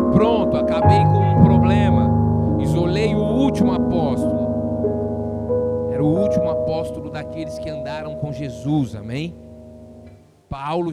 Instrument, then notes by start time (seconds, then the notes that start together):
grand piano
Already playing: G#3 B3 D#4 F4 D#5
0.82 G#1 G#5
1.36 D#2
1.90 G#2
2.47 D#3
3.03 G#3
3.61 B3
4.21 D#4
4.84 G#4
5.49 B4
6.16 D#5